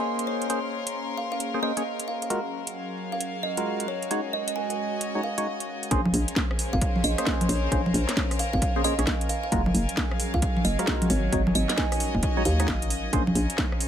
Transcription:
Already playing: synth stab A#3 C#4 G#4 C5, analog synth pad A#3 C#4 G#4 C5 F5, string section C#4 A#4 D#5 G#5 C6
0.19 closed hi-hat
0.27 kalimba C#5
0.42 closed hi-hat
0.50 synth stab A#3 C#4 G#4 C5, closed hi-hat
0.87 closed hi-hat
1.17 kalimba F5
1.32 kalimba F5
1.40 closed hi-hat
1.54 synth stab A#3 C#4 G#4 C5
1.62 synth stab A#3 C#4 G#4 C5, kalimba D#5
1.77 synth stab A#3 C#4 G#4 C#5, closed hi-hat
2.00 closed hi-hat
2.08 kalimba F5
2.22 kalimba F5, closed hi-hat
2.30 analog synth pad F#3 A#4, synth stab G#3 F4 F#4 A#4, string section F#4, closed hi-hat
2.67 string section F5, closed hi-hat
2.75 string section G#5
3.12 kalimba F5
3.21 closed hi-hat
3.43 kalimba D#5
3.57 synth stab G#3 F4 F#4 A#4, closed hi-hat
3.80 closed hi-hat
3.88 analog synth pad G#3 F#4 D#5, kalimba C#5
3.98 string section C#5 D#5
4.02 closed hi-hat
4.11 synth stab G#3 D#4 F#4 C#5, closed hi-hat
4.33 kalimba D#5
4.48 kalimba D#5, closed hi-hat
4.56 kalimba G#5
4.70 kalimba G#5, closed hi-hat
5.01 closed hi-hat
5.15 synth stab G#3 D#4 F#4 C#5
5.23 kalimba F5
5.38 synth stab G#3 D#4 F#4 C#5, closed hi-hat
5.60 closed hi-hat
5.83 closed hi-hat
5.91 fm bass A#1, synth stab A#3 C#4 G#4 C5, analog synth pad C#4 G#4 C5 F5, string section C#4, kick, closed hi-hat
6.05 high conga
6.14 fm bass A#1, string section A#4 C5, open hi-hat
6.28 closed hi-hat
6.36 kick, snare
6.51 cross-stick
6.59 open hi-hat
6.73 fm bass G#1, kalimba F5, kick
6.81 kick, closed hi-hat
6.96 high conga
7.04 fm bass A#1, kalimba D#5, open hi-hat
7.18 synth stab A#3 C#4 G#4 C5, cross-stick, closed hi-hat
7.27 kick, snare
7.41 closed hi-hat, high conga
7.49 fm bass A#1, kalimba C#5, open hi-hat
7.72 fm bass A#1, synth stab A#3 C#4 G#4 C5, analog synth pad A#4, kick, closed hi-hat
7.86 high conga
7.94 fm bass A#1, open hi-hat
8.09 snare, closed hi-hat
8.17 kick, snare
8.31 cross-stick, open hi-hat
8.39 kalimba F5, open hi-hat
8.53 fm bass G#1, kalimba F5, kick
8.62 kick, closed hi-hat
8.76 synth stab A#3 C#4 G#4 C5
8.84 synth stab A#3 C#4 G#4 C5, kalimba D#5, open hi-hat
8.99 fm bass A#1, synth stab A#3 C#4 G#4 C#5, cross-stick, closed hi-hat
9.07 kick, snare
9.21 closed hi-hat
9.29 kalimba F5, open hi-hat
9.43 kalimba F5
9.52 fm bass F#1, string section F#3, synth stab G#3 F4 F#4 A#4, analog synth pad C#4 G#4, kick, closed hi-hat
9.66 string section F5, high conga
9.74 fm bass F#1, open hi-hat
9.89 closed hi-hat
9.97 kick, snare
10.11 cross-stick
10.20 open hi-hat
10.34 fm bass C#2, kalimba F5, kick
10.42 kick, closed hi-hat
10.57 high conga
10.65 fm bass F#1, kalimba D#5, open hi-hat
10.79 synth stab G#3 F4 F#4 A#4, cross-stick, closed hi-hat
10.87 kick, snare
11.02 closed hi-hat, high conga
11.10 fm bass G#1, analog synth pad D#4 F#4, kalimba C#5, open hi-hat
11.23 string section C#5
11.32 fm bass G#1, synth stab G#3 D#4 F#4 C#5, kick, closed hi-hat
11.47 string section D#5, high conga
11.55 fm bass G#1, kalimba D#5, open hi-hat
11.69 kalimba D#5, snare, closed hi-hat
11.78 kalimba G#5, kick, snare
11.92 kalimba G#5, cross-stick, open hi-hat
12.00 open hi-hat
12.15 fm bass F#1, kick
12.23 kick, closed hi-hat
12.37 synth stab G#3 D#4 F#4 C#5
12.45 fm bass D#2, kalimba F5, open hi-hat
12.60 synth stab G#3 D#4 F#4 C#5, cross-stick, closed hi-hat
12.68 fm bass G#1, kick, snare
12.82 closed hi-hat
12.90 open hi-hat
13.13 fm bass A#1, synth stab A#3 C#4 G#4 C5, analog synth pad C#4 G#4 C5 F5, string section C#4, kick, closed hi-hat
13.25 string section C5, high conga
13.35 fm bass A#1, string section A#4, open hi-hat
13.50 closed hi-hat
13.58 kick, snare
13.72 cross-stick
13.80 open hi-hat

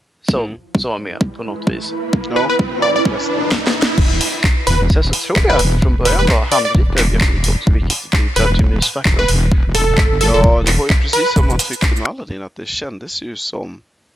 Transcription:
0.28 ambient pad E4, kick, riser
0.52 ambient pad B4
0.75 kick
1.21 ambient pad B5, kick
1.67 kick
2.13 kick
2.36 digital synth lead B4
2.50 digital synth lead B4
2.59 kick
2.82 digital synth lead D5
2.96 digital synth lead D5
3.05 kick
3.52 kick, snare
3.67 snare
3.82 snare
3.98 wobble bass E1, kick, crash
4.21 open hi-hat
4.44 kick, clap
4.67 wobble bass E1, digital synth lead B4, open hi-hat
4.90 kick
5.13 open hi-hat
5.36 wobble bass E1, kick, clap
5.50 digital synth lead B4
5.59 wobble bass E1, open hi-hat
5.82 kick
5.96 wobble bass E1
6.05 digital synth lead B4, open hi-hat
6.19 digital synth lead B4
6.28 kick, clap
6.52 digital synth lead D5, open hi-hat
6.65 digital synth lead D5
6.75 wobble bass E1, kick
6.98 clap, open hi-hat
7.11 wobble bass E1
7.21 kick, clap
7.44 open hi-hat
7.67 wobble bass E1, kick
7.90 open hi-hat
8.13 kick, clap
8.36 wobble bass E1, digital synth lead B4, open hi-hat
8.59 kick
8.82 open hi-hat
9.05 wobble bass E1, kick, clap
9.19 digital synth lead B4
9.28 wobble bass E1, open hi-hat
9.52 kick
9.65 wobble bass E1
9.75 digital synth lead A4, open hi-hat
9.98 wobble bass G1, kick, clap
10.21 digital synth lead A4, open hi-hat
10.34 wobble bass E1, digital synth lead A4
10.44 kick
10.67 clap, open hi-hat
10.90 kick, clap
11.13 digital synth lead B4, open hi-hat
11.36 wobble bass E1, kick, shaker
11.50 shaker
11.59 open hi-hat, shaker
11.73 shaker
11.82 kick, clap, shaker
11.96 shaker

